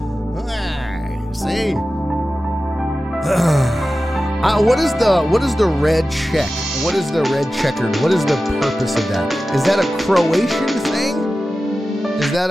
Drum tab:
HH |----------------|----------------|----------------|----------------|
CP |----------------|----------------|----------------|----------------|
SD |----------------|----------------|----------------|----------------|
BD |----------------|----------------|----------------|----------------|

HH |----------------|x-x-x-x-x-x-xxxx|x-x-x-x-x-x-xxxx|x-x-x-x-x-x-xxxx|
CP |----------------|----------------|----------------|----------------|
SD |----------------|o---o---o---o---|o---o---o---o---|o-o-o-o-o-o-o-o-|
BD |----------------|o---o---o---o---|o---o---o---o---|o---o---o---o---|

HH |----------------|
CP |--------------x-|
SD |----------------|
BD |----------------|